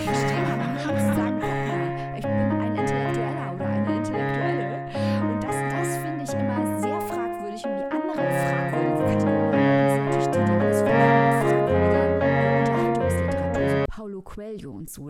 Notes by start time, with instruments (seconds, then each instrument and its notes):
0.05 cello C#3, grand piano G#4
0.34 grand piano F4
0.88 cello G#2, grand piano C#4
1.15 grand piano D#4
1.41 cello C#3, grand piano G#4
1.69 grand piano F4
2.23 cello G#2, grand piano C#4
2.50 grand piano D#4
2.78 cello C#3, grand piano G#4
3.05 grand piano F4
3.59 cello G#2, grand piano C#4
3.87 grand piano D#4
4.13 cello C#3, grand piano G#4
4.41 grand piano F4
4.94 cello G#2, grand piano C#4
5.21 grand piano D#4
5.47 cello C#3, grand piano G#4
5.75 grand piano F4
6.28 cello G#2, grand piano C#4
6.56 grand piano D#4
6.83 grand piano G#4
7.10 grand piano F4
7.64 grand piano C#4
7.91 grand piano D#4
8.18 cello C#3, french horn F3, grand piano C#4
8.72 french horn D#3, grand piano F4
8.99 cello G#2, grand piano C4
9.26 grand piano C#4
9.53 cello C#3, french horn C#3, grand piano C#4
10.07 grand piano F4
10.32 cello G#2, french horn F3, grand piano C4
10.60 french horn G#3, grand piano C#4
10.86 cello C#3, french horn A#3, grand piano C#4
11.41 french horn G#3, grand piano F4
11.67 cello F2, french horn G#3, grand piano C4
11.94 grand piano C#4
12.21 cello C#3, french horn A#3, grand piano C#4
12.75 grand piano F4
13.00 cello F2, grand piano C4
13.28 grand piano C#4
13.48 french horn A#3
13.55 cello C#3, french horn G#3, grand piano C#4